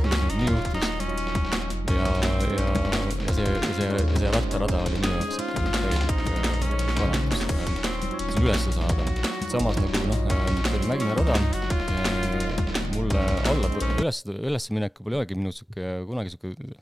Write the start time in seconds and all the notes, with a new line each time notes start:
Already playing: C#2 F#3 D#4 F4 C#5 D#5
0.04 C#4, snare
0.12 snare, closed hi-hat
0.30 F#1 D#4, closed hi-hat, open hi-hat
0.39 snare
0.44 D#1 F#3 D#4 F4, kick, closed hi-hat
0.50 C#5
0.57 snare
0.65 D#1, kick, closed hi-hat
0.74 D#4, snare, closed hi-hat
0.82 snare, closed hi-hat
1.00 C#4, closed hi-hat, open hi-hat, high conga
1.08 F#3 D#4 F4 D#5, closed hi-hat
1.18 closed hi-hat
1.27 snare
1.35 kick, closed hi-hat, high conga
1.45 snare
1.53 D#1, snare, closed hi-hat
1.62 snare
1.70 F1, snare, closed hi-hat, open hi-hat
1.85 A#1 G#3 C#4 D#4, kick, closed hi-hat
1.90 C5
1.97 snare
2.05 kick, snare, closed hi-hat, open hi-hat
2.15 snare, closed hi-hat
2.23 C4, snare, closed hi-hat
2.40 closed hi-hat, open hi-hat, high conga
2.47 G#3 C#4 D#4, closed hi-hat
2.53 C5
2.58 A#1 C#4, closed hi-hat
2.67 snare
2.75 G#1, kick, closed hi-hat, high conga
2.85 F1, snare
2.93 snare, closed hi-hat
3.11 closed hi-hat, open hi-hat
3.20 snare
3.26 G#3 C#4 D#4 F4, kick, closed hi-hat
3.31 C5
3.37 snare
3.46 kick, closed hi-hat
3.55 snare, closed hi-hat
3.63 snare, closed hi-hat
3.81 closed hi-hat, open hi-hat, high conga
3.89 G#3 C#4 D#4 C#5, closed hi-hat
3.98 D#2, closed hi-hat
4.08 snare
4.15 A#1 G#3 C#4 D#4 C5, kick, closed hi-hat, high conga
4.25 snare
4.33 snare, closed hi-hat
4.43 F1, snare
4.50 G#3 C#4 D#4 C#5, snare, closed hi-hat, open hi-hat
4.66 G#3 C#4 D#4, kick, closed hi-hat
4.71 C5
4.78 snare
4.86 kick, snare, closed hi-hat, open hi-hat
4.95 snare, closed hi-hat
5.04 G#4, snare, closed hi-hat
5.20 closed hi-hat, open hi-hat, high conga
5.28 G#3 C#4 D#4, closed hi-hat
5.33 C5
5.39 F4, closed hi-hat
5.48 snare
5.56 G#1, kick, closed hi-hat, high conga
5.66 snare
5.74 snare, closed hi-hat
5.91 C#2, snare, closed hi-hat, open hi-hat
5.96 snare, closed hi-hat
6.01 snare, closed hi-hat
6.06 A#1 G#3 C#4 D#4, kick, closed hi-hat
6.11 C5
6.18 snare
6.26 A#1, kick, closed hi-hat, high conga
6.36 snare, closed hi-hat
6.44 snare, closed hi-hat, open hi-hat
6.53 closed hi-hat
6.61 C#4, closed hi-hat, open hi-hat, high conga
6.70 G#3 C#4 D#4 C#5, closed hi-hat
6.79 snare, closed hi-hat, open hi-hat, high tom
6.88 snare
6.95 G#3 C#4 D#4 C5, kick, snare, closed hi-hat, high conga
7.06 mid tom
7.14 snare, closed hi-hat, mid tom
7.23 snare, mid tom
7.30 F1 G#3 C#4 D#4 C#5, snare, closed hi-hat, open hi-hat
7.41 D#4, snare, closed hi-hat
7.46 D#1 F#3 C#4 D#4 F4, kick, closed hi-hat, crash
7.52 C#5
7.59 snare
7.67 kick, snare, closed hi-hat, open hi-hat
7.76 snare, closed hi-hat
7.84 C4, snare, closed hi-hat
8.02 closed hi-hat, open hi-hat, high conga
8.09 F#3 D#4 F4, closed hi-hat
8.14 C#5
8.19 D#1 C#4, closed hi-hat
8.29 snare
8.37 C#2, kick, closed hi-hat, high conga
8.46 A#1, snare
8.54 snare, closed hi-hat
8.72 closed hi-hat, open hi-hat
8.81 snare
8.87 F#3 D#4 F#4 F5, kick, closed hi-hat
8.92 C#5
8.99 snare
9.07 kick, closed hi-hat
9.16 snare, closed hi-hat
9.24 snare, closed hi-hat
9.41 closed hi-hat, open hi-hat, high conga
9.50 F#3 D#4 F4 D#5, closed hi-hat
9.59 G#1, closed hi-hat
9.69 snare
9.76 D#1 F#3 D#4 F4 C#5, kick, closed hi-hat, high conga
9.87 snare
9.94 snare, closed hi-hat
10.04 A#1, snare
10.11 F#3 D#4 F4 D#5, snare, closed hi-hat, open hi-hat
10.27 F#3 C#4 D#4 F4, kick, closed hi-hat
10.32 C#5
10.40 snare
10.47 kick, snare, closed hi-hat, open hi-hat
10.57 snare, closed hi-hat
10.65 C4, snare, closed hi-hat
10.82 closed hi-hat, open hi-hat, high conga
10.89 F#3 D#4 F4, closed hi-hat
10.94 C#5
11.00 C#4, closed hi-hat
11.10 snare
11.17 C#2 D#4, kick, closed hi-hat, high conga
11.27 snare
11.35 snare, closed hi-hat
11.53 F#1 F#4, closed hi-hat, open hi-hat
11.62 snare
11.67 D#1 F#3 D#4 F4, kick, closed hi-hat
11.73 C#5
11.80 snare
11.88 D#1, kick, closed hi-hat
11.97 snare, closed hi-hat
12.05 snare, closed hi-hat
12.23 closed hi-hat, open hi-hat, high conga
12.31 F#3 D#4 F4 D#5, closed hi-hat
12.40 closed hi-hat
12.49 snare
12.58 kick, closed hi-hat, high conga
12.67 snare
12.75 D#1, snare, closed hi-hat
12.85 snare
12.93 F1, snare, closed hi-hat, open hi-hat
13.08 A#1 G#3 C#4 D#4, kick, closed hi-hat
13.13 C5
13.20 snare
13.28 kick, snare, closed hi-hat, open hi-hat
13.37 snare, closed hi-hat
13.45 C4, snare, closed hi-hat
13.63 closed hi-hat, open hi-hat, high conga
13.70 G#3 C#4 D#4, closed hi-hat
13.75 C5
13.80 A#1 C#4, closed hi-hat
13.90 snare
13.98 G#1, kick, closed hi-hat, high conga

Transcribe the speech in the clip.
kuidas nüüd nii juhtus ja, ja, ja see, ja see, ja see rattarada oli minu jaoks ikka noh, täielik äh, kannatus äh, siin üles saada, kuid samas nagu noh äh,, ta oli mägine rada äh,, mulle alla, üles, üles minek pole olegi minu sihuke, kunagi sihuke